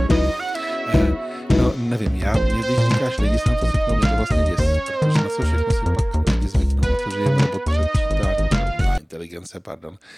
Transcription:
Already playing: string section E4
0.09 analog synth bass C#2, string section C#3 B3 C#4 F#4, fm electric piano F#3 D#4 E4 B4, analog synth lead D#5, kick, snare, crash
0.39 analog synth lead F#5
0.54 analog synth lead E5
0.93 analog synth bass C#2, fm electric piano F#3 D#4 E4 B4, kick, snare
1.50 analog synth bass C#2, fm electric piano F#3 D#4 E4 B4, kick, snare, crash
2.06 floor tom
2.22 floor tom
2.34 analog synth bass A#1, analog synth lead C5, kick, closed hi-hat
2.50 closed hi-hat
2.62 analog synth lead C5, closed hi-hat
2.78 analog synth bass A#2, closed hi-hat
2.90 snare, clap, closed hi-hat
3.06 closed hi-hat
3.18 analog synth bass A#1, analog synth lead D#5, closed hi-hat
3.34 closed hi-hat
3.46 kick, closed hi-hat
3.61 analog synth bass A#1, closed hi-hat
3.74 kick, closed hi-hat
3.89 analog synth bass G#1, closed hi-hat
4.02 analog synth bass A#1, analog synth lead F5, snare, clap, closed hi-hat
4.18 closed hi-hat
4.30 analog synth bass D#2, analog synth lead D#5, kick, open hi-hat
4.46 closed hi-hat
4.58 analog synth bass D#2, analog synth lead C#5, kick, closed hi-hat
4.74 closed hi-hat
4.86 closed hi-hat
4.97 analog synth lead C5
5.02 analog synth bass D#3, closed hi-hat
5.14 analog synth lead A#4, snare, clap, closed hi-hat
5.30 closed hi-hat
5.42 analog synth bass D#2, closed hi-hat
5.58 closed hi-hat
5.70 kick, closed hi-hat
5.86 analog synth bass F2, closed hi-hat
5.99 kick, closed hi-hat
6.14 analog synth bass D#2, closed hi-hat
6.26 analog synth bass A#1, snare, clap, closed hi-hat
6.42 closed hi-hat
6.54 analog synth bass C#2, kick, open hi-hat
6.70 closed hi-hat
6.83 analog synth lead B4, kick, closed hi-hat
6.99 closed hi-hat
7.10 analog synth lead B4, closed hi-hat
7.26 analog synth bass C#3, closed hi-hat
7.38 snare, clap, closed hi-hat
7.54 closed hi-hat
7.66 analog synth bass D#2, analog synth lead D#5, closed hi-hat
7.83 closed hi-hat
7.95 kick, closed hi-hat
8.10 analog synth bass G#1, closed hi-hat
8.23 kick, closed hi-hat
8.38 analog synth bass G#1, closed hi-hat
8.50 analog synth bass F#1, analog synth lead F5, snare, clap, closed hi-hat
8.67 closed hi-hat
8.79 analog synth bass F#1, analog synth lead F#5, kick, open hi-hat

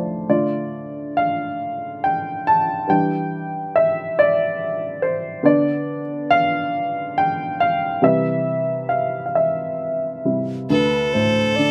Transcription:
Already playing: upright piano D2 A2 D3 F3 C5 D5 A5
0.29 upright piano D3 A3 F4 D5
1.17 upright piano F5
2.04 upright piano G5
2.47 upright piano A5
2.88 upright piano E3 G3 D4 G5
3.76 upright piano E5
4.19 upright piano D5
5.02 upright piano C5
5.43 upright piano D3 B3 D4 D5
6.31 upright piano F5
7.18 upright piano G5
7.60 upright piano F5
8.02 upright piano C3 E3 G3 E5
8.89 upright piano F5
9.26 upright piano F5
9.35 upright piano E5
10.25 upright piano C3 G3 E4
10.70 upright piano D2, fiddle A4, flute B4
11.13 upright piano A2, flute C5
11.56 upright piano D3, flute D5

